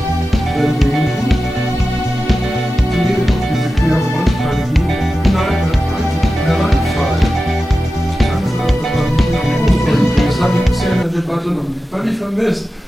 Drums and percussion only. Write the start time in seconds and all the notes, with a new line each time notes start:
0.08 open hi-hat
0.22 closed hi-hat
0.33 kick, snare
0.45 closed hi-hat
0.57 open hi-hat
0.71 closed hi-hat
0.81 kick, closed hi-hat
0.95 closed hi-hat
1.06 open hi-hat
1.20 closed hi-hat
1.31 kick, snare
1.44 closed hi-hat
1.56 open hi-hat
1.68 closed hi-hat
1.80 kick, closed hi-hat
1.94 closed hi-hat
2.04 open hi-hat
2.18 closed hi-hat
2.29 kick, snare
2.42 closed hi-hat
2.54 open hi-hat
2.67 closed hi-hat
2.78 kick, closed hi-hat
2.92 closed hi-hat
3.04 open hi-hat
3.17 closed hi-hat
3.28 kick, snare
3.41 closed hi-hat
3.54 open hi-hat
3.66 closed hi-hat
3.77 kick, closed hi-hat
3.92 closed hi-hat
4.02 open hi-hat
4.16 closed hi-hat
4.27 kick, snare
4.39 closed hi-hat
4.51 open hi-hat
4.65 closed hi-hat
4.76 kick, closed hi-hat
4.89 closed hi-hat
5.00 open hi-hat
5.14 closed hi-hat
5.25 kick, snare
5.38 closed hi-hat
5.50 open hi-hat
5.62 closed hi-hat
5.74 kick, closed hi-hat
5.88 closed hi-hat
5.98 open hi-hat
6.13 closed hi-hat
6.23 kick, snare
6.36 closed hi-hat
6.48 open hi-hat
6.62 closed hi-hat
6.72 kick, closed hi-hat
6.86 closed hi-hat
6.98 open hi-hat
7.11 closed hi-hat
7.22 kick, snare
7.35 closed hi-hat
7.47 open hi-hat
7.60 closed hi-hat
7.71 kick, closed hi-hat
7.85 closed hi-hat
7.94 open hi-hat
8.09 closed hi-hat
8.20 kick, snare
8.33 closed hi-hat
8.44 open hi-hat
8.58 closed hi-hat
8.68 kick, closed hi-hat
8.82 closed hi-hat
8.93 open hi-hat
9.08 closed hi-hat
9.19 kick, snare
9.32 closed hi-hat
9.44 open hi-hat
9.56 closed hi-hat
9.68 kick, closed hi-hat
9.82 closed hi-hat
9.92 open hi-hat
10.07 closed hi-hat
10.17 kick, snare
10.31 closed hi-hat
10.42 open hi-hat
10.56 closed hi-hat
10.67 kick, closed hi-hat
10.80 closed hi-hat
10.91 open hi-hat